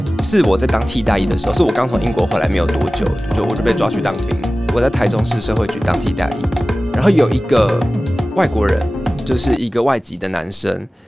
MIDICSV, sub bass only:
0, 0, Header, 1, 2, 480
1, 0, Start_track
1, 0, Tempo, 500000
1, 181, Time_signature, 4, 2, 24, 8
1, 9188, End_track
2, 0, Start_track
2, 0, Title_t, "Sub bass"
2, 0, Program_c, 0, 38
2, 61, Note_on_c, 0, 40, 84
2, 140, Note_off_c, 0, 40, 0
2, 183, Note_on_c, 0, 37, 98
2, 260, Note_off_c, 0, 37, 0
2, 423, Note_on_c, 0, 37, 80
2, 835, Note_off_c, 0, 37, 0
2, 903, Note_on_c, 0, 32, 86
2, 1315, Note_off_c, 0, 32, 0
2, 1382, Note_on_c, 0, 34, 86
2, 1460, Note_off_c, 0, 34, 0
2, 1862, Note_on_c, 0, 32, 104
2, 2018, Note_off_c, 0, 32, 0
2, 2103, Note_on_c, 0, 37, 100
2, 2180, Note_off_c, 0, 37, 0
2, 2342, Note_on_c, 0, 37, 83
2, 2755, Note_off_c, 0, 37, 0
2, 2822, Note_on_c, 0, 32, 89
2, 3235, Note_off_c, 0, 32, 0
2, 3421, Note_on_c, 0, 32, 92
2, 3542, Note_off_c, 0, 32, 0
2, 4021, Note_on_c, 0, 34, 97
2, 4100, Note_off_c, 0, 34, 0
2, 4261, Note_on_c, 0, 34, 80
2, 4675, Note_off_c, 0, 34, 0
2, 4742, Note_on_c, 0, 46, 87
2, 5155, Note_off_c, 0, 46, 0
2, 5221, Note_on_c, 0, 32, 82
2, 5299, Note_off_c, 0, 32, 0
2, 5701, Note_on_c, 0, 29, 102
2, 5858, Note_off_c, 0, 29, 0
2, 5941, Note_on_c, 0, 34, 100
2, 6019, Note_off_c, 0, 34, 0
2, 6182, Note_on_c, 0, 34, 85
2, 6595, Note_off_c, 0, 34, 0
2, 6662, Note_on_c, 0, 46, 86
2, 7075, Note_off_c, 0, 46, 0
2, 7262, Note_on_c, 0, 46, 91
2, 7675, Note_off_c, 0, 46, 0
2, 7741, Note_on_c, 0, 41, 86
2, 7819, Note_off_c, 0, 41, 0
2, 7861, Note_on_c, 0, 38, 101
2, 7939, Note_off_c, 0, 38, 0
2, 8101, Note_on_c, 0, 38, 86
2, 8514, Note_off_c, 0, 38, 0
2, 8582, Note_on_c, 0, 26, 88
2, 8995, Note_off_c, 0, 26, 0
2, 9062, Note_on_c, 0, 36, 90
2, 9140, Note_off_c, 0, 36, 0
2, 9188, End_track
0, 0, End_of_file